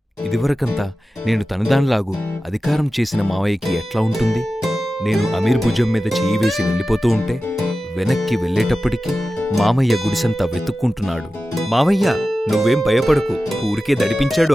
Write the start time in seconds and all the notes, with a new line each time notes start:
0.17 E3 A3 D4 E4 A4
0.66 E3 A3 D4 E4 A4
1.16 E3 A3 D4 E4 A4
1.65 E3 A3 D4 E4 A4
2.12 E3 G3 C4 E4 A4
2.63 E3 G3 C4 E4 A4
3.12 E3 G3 C4 E4 A4
3.62 E3 G3 C4 E4 A4 B4
4.11 A2 E3 G3 C4 E4 A4
4.62 A2 E3 G3 C4 E4 A4 C5
5.12 A2 E3 G3 C4 E4 A4
5.42 G3 C4 E4 A4
5.62 A2 E3 G3 C4 E4 A4 B4
6.11 D3 F3 C4 D4 A4 C5
6.43 D5
6.60 D3 F3 C4 D4 A4
7.09 D3 F3 C4 D4 A4
7.41 C4 D4 A4
7.58 D3 F3 C4 D4 A4 B4
8.05 D3 F3 B3 D4 A4
8.56 D3 F3 B3 D4 A4
8.60 B4
9.05 D3 F3 B3 D4 A4
9.36 B3 D4 A4
9.54 D3 F3 B3 D4 A4 D5
9.90 B4
10.04 E3 B3 E4 G#4
10.53 E3 B3 E4 G#4
11.02 E3 B3 E4 G#4
11.33 B3 E4 G#4
11.51 E3 B3 E4 G#4
11.57 B4
12.01 C3 G3 B3 E4 G4 A4
12.49 C3 G3 B3 E4 G4 C5
12.97 C3 G3 B3 E4 G4
13.02 A4
13.29 B3 E4 G4
13.46 C3 G3 B3 E4 G4
13.51 B4
13.96 B2 F#3 A3 D#4 F#4 C#5
14.30 D#5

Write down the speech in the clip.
ఇదివరకంతా నేను తనదానిలాగు అధికారం చేసిన మావయ్యకి ఎట్లా ఉంటుంది? నేను అమీర్ భుజం మీద చెయ్యివేసి వెళ్ళిపోతూ ఉంటే వెనక్కి వెళ్ళేటప్పటికి మామయ్య గుడిసంతా వెతుక్కుంటున్నాడు. మామయ్య నువ్వేం భయపడకు. ఊరికే దడిపించాడు